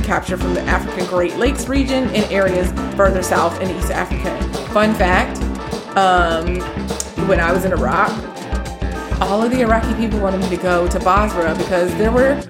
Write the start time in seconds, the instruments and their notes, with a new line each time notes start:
0.11 closed hi-hat
0.28 slap bass B1
0.40 slap bass C2, overdriven electric guitar E3 A#3 D4 A4, tonewheel organ A#3 D4 E4 A4, clean electric guitar C4, string section A4 A#4 D5 E5, kick, crash, tambourine
0.58 muted clean electric guitar stroke
0.70 slap bass C2, tonewheel organ C3 G3, clean electric guitar A#3, muted overdriven electric guitar stroke, kick, closed hi-hat, tambourine
0.87 overdriven electric guitar E3 A#3 D4 A4, tonewheel organ A#3 D4 E4 A4, snare
0.99 clean electric guitar A#3, muted overdriven electric guitar stroke, snare, closed hi-hat, tambourine
1.16 tonewheel organ A#3 D4 E4 A4, muted overdriven electric guitar stroke, muted clean electric guitar stroke
1.28 tonewheel organ C3 G3, overdriven electric guitar E3 A#3 D4 A4, closed hi-hat, tambourine
1.45 clean electric guitar G3, tonewheel organ A#3 D4 E4 A4, muted overdriven electric guitar stroke, kick
1.58 tonewheel organ C3 G3, clean electric guitar A#3, muted overdriven electric guitar stroke, muted slap bass stroke, closed hi-hat, tambourine
1.75 slap bass C3, muted overdriven electric guitar stroke, kick
1.87 overdriven electric guitar E3 A#3 D4 A4, tonewheel organ A#3 D4 E4 A4, muted clean electric guitar stroke, closed hi-hat, tambourine
2.04 slap bass C2, clean electric guitar G3, tonewheel organ E4 A4, muted overdriven electric guitar stroke, snare
2.17 tonewheel organ C3 G3, muted overdriven electric guitar stroke, muted clean electric guitar stroke, snare, closed hi-hat, tambourine
2.34 tonewheel organ A#3 D4 E4 A4, muted overdriven electric guitar stroke, snare
2.46 slap bass E2, overdriven electric guitar E3 A#3 D4 A4, clean electric guitar E3, tonewheel organ E4 A4, closed hi-hat, tambourine
2.63 slap bass B1, clean electric guitar G3, muted overdriven electric guitar stroke, kick
2.76 slap bass C2, overdriven electric guitar E3 A#3 D4 A#4, tonewheel organ A#3 D4 E4 A4, clean electric guitar C4, closed hi-hat, tambourine
3.05 slap bass C2, tonewheel organ C3 G3, clean electric guitar A#3, muted overdriven electric guitar stroke, kick, closed hi-hat
3.21 overdriven electric guitar E3 A#3 D4 A4, tonewheel organ A#3 D4 E4 A4, muted clean electric guitar stroke, snare
3.34 clean electric guitar A#3, muted overdriven electric guitar stroke, snare, closed hi-hat, tambourine
3.51 tonewheel organ A#3 D4 E4 A4, muted overdriven electric guitar stroke, muted clean electric guitar stroke
3.64 tonewheel organ C3 G3, overdriven electric guitar E3 A#3 D4 A4, closed hi-hat, tambourine
3.81 clean electric guitar G3, tonewheel organ A#3 D4 E4 A4, muted overdriven electric guitar stroke, kick, closed hi-hat
3.94 tonewheel organ C3 G3, muted overdriven electric guitar stroke, muted slap bass stroke, closed hi-hat, tambourine
4.10 slap bass C3, clean electric guitar G3, muted overdriven electric guitar stroke, kick, snare
4.22 overdriven electric guitar E3 A#3 D4 A4, tonewheel organ A#3 D4 E4 A4, muted clean electric guitar stroke, closed hi-hat, tambourine
4.39 slap bass C2, clean electric guitar G3, tonewheel organ E4 A4, muted overdriven electric guitar stroke, kick, snare
4.52 tonewheel organ C3 G3, muted overdriven electric guitar stroke, snare, closed hi-hat, tambourine
4.69 tonewheel organ A#3 D4 E4 A4, clean electric guitar A#3, muted overdriven electric guitar stroke, snare, closed hi-hat
4.82 slap bass E2, overdriven electric guitar E3 A#3 D4 A4, tonewheel organ E4 A4, muted clean electric guitar stroke, closed hi-hat, tambourine
4.98 slap bass B1, clean electric guitar G3, muted overdriven electric guitar stroke, kick
5.11 slap bass C2, overdriven electric guitar E3 A#3 D4 A4, tonewheel organ A#3 D4 E4 A4, clean electric guitar C4, kick, closed hi-hat, tambourine
5.30 muted clean electric guitar stroke
5.41 slap bass C2, tonewheel organ C3 G3, clean electric guitar A#3, muted overdriven electric guitar stroke, kick, closed hi-hat, tambourine
5.58 overdriven electric guitar E3 A#3 D4 A4, tonewheel organ A#3 D4 E4 A4, snare
5.70 clean electric guitar A#3, muted overdriven electric guitar stroke, snare, closed hi-hat, tambourine
5.88 tonewheel organ A#3 D4 E4 A4, muted overdriven electric guitar stroke, muted clean electric guitar stroke
6.01 tonewheel organ C3 G3, overdriven electric guitar E3 A#3 D4 A4, closed hi-hat, tambourine
6.16 clean electric guitar G3, tonewheel organ A#3 D4 E4 A4, muted overdriven electric guitar stroke, kick
6.29 tonewheel organ C3 G3, clean electric guitar A#3, muted overdriven electric guitar stroke, muted slap bass stroke, closed hi-hat, tambourine
6.46 slap bass C3, muted overdriven electric guitar stroke, kick
6.59 overdriven electric guitar E3 A#3 D4 A4, tonewheel organ A#3 D4 E4 A4, muted clean electric guitar stroke, closed hi-hat, tambourine
6.76 slap bass C2, clean electric guitar G3, tonewheel organ E4 A4, muted overdriven electric guitar stroke, snare
6.88 muted clean electric guitar stroke, muted overdriven electric guitar stroke, snare, closed hi-hat, tambourine
7.06 muted overdriven electric guitar stroke, snare
7.18 slap bass E2, overdriven electric guitar E3 A#3 D4 A4, clean electric guitar E3, tonewheel organ A#3 D4 E4 A4, closed hi-hat, tambourine
7.34 slap bass E1, clean electric guitar G3, muted overdriven electric guitar stroke, kick
7.47 slap bass F1, overdriven electric guitar G3 C4 D#4 C5, tonewheel organ A3 D#4 G4, clean electric guitar C4, string section C5 D#5 G5, closed hi-hat, tambourine
7.76 slap bass F1, tonewheel organ F3, clean electric guitar A3, muted overdriven electric guitar stroke, kick, closed hi-hat, tambourine
7.93 overdriven electric guitar G3 C4 D#4 A4, tonewheel organ A3 D#4 G4, muted clean electric guitar stroke, snare
8.06 clean electric guitar A3, muted overdriven electric guitar stroke, snare, closed hi-hat, tambourine
8.23 tonewheel organ A3 D#4 G4, muted overdriven electric guitar stroke, muted clean electric guitar stroke
8.35 tonewheel organ F3, overdriven electric guitar G3 C4 D#4 A4, closed hi-hat, tambourine
8.52 clean electric guitar G3, tonewheel organ A3 D#4 G4, muted overdriven electric guitar stroke, kick
8.65 tonewheel organ F3, muted slap bass stroke, muted overdriven electric guitar stroke, closed hi-hat
8.81 slap bass F2, clean electric guitar G3, muted overdriven electric guitar stroke, kick, snare
8.94 overdriven electric guitar G3 C4 D#4 A4, tonewheel organ A3 D#4 G4, muted clean electric guitar stroke, open hi-hat, tambourine
9.11 slap bass F1, clean electric guitar G3, tonewheel organ D#4 G4, muted overdriven electric guitar stroke, kick, snare
9.23 tonewheel organ F3, muted overdriven electric guitar stroke, snare, closed hi-hat, tambourine
9.40 overdriven electric guitar G3 C4 D#4 A4, clean electric guitar A3, tonewheel organ A3 D#4 G4, snare
9.52 slap bass A1, tonewheel organ D#4 G4, muted overdriven electric guitar stroke, muted clean electric guitar stroke, closed hi-hat, tambourine
9.69 slap bass B1, clean electric guitar G3, muted overdriven electric guitar stroke, kick
9.81 slap bass C2, overdriven electric guitar A#3 D4 E4 A4, tonewheel organ A#3 D4 E4 A4, clean electric guitar C4, string section A#4 D5 E5 A5, kick, closed hi-hat, tambourine
10.00 muted clean electric guitar stroke
10.11 slap bass C2, tonewheel organ C3 G3, clean electric guitar A#3, muted overdriven electric guitar stroke, kick, closed hi-hat, tambourine
10.27 tonewheel organ A#3 D4 E4 A4, overdriven electric guitar A#3 D4 E4 A4, snare
10.40 clean electric guitar A#3, muted overdriven electric guitar stroke, snare, closed hi-hat, tambourine
10.57 tonewheel organ A#3 D4 E4 A4, muted overdriven electric guitar stroke, muted clean electric guitar stroke
10.70 tonewheel organ C3 G3, overdriven electric guitar A#3 D4 E4 A4, closed hi-hat, tambourine
10.87 clean electric guitar G3, tonewheel organ A#3 D4 E4 A4, muted overdriven electric guitar stroke, kick
11.00 tonewheel organ C3 G3, clean electric guitar A#3, muted overdriven electric guitar stroke, muted slap bass stroke, closed hi-hat, tambourine
11.16 slap bass C3, muted overdriven electric guitar stroke, kick
11.29 tonewheel organ A#3 D4 E4 A4, overdriven electric guitar A#3 D4 E4 A4, muted clean electric guitar stroke, closed hi-hat, tambourine
11.46 slap bass C2, clean electric guitar G3, tonewheel organ E4 A4, muted overdriven electric guitar stroke, snare
11.59 tonewheel organ C3 G3, muted clean electric guitar stroke, muted overdriven electric guitar stroke, snare, closed hi-hat, tambourine
11.75 tonewheel organ A#3 D4 E4 A4, muted overdriven electric guitar stroke, snare, closed hi-hat
11.88 slap bass E2, clean electric guitar E3, overdriven electric guitar A#3 D4 E4 A4, tonewheel organ E4 A4, closed hi-hat, tambourine
12.04 slap bass B1, clean electric guitar G3, muted overdriven electric guitar stroke, kick
12.17 slap bass C2, tonewheel organ A#3 D4 E4 A4, overdriven electric guitar A#3 D4 E4 A#4, clean electric guitar C4, closed hi-hat, tambourine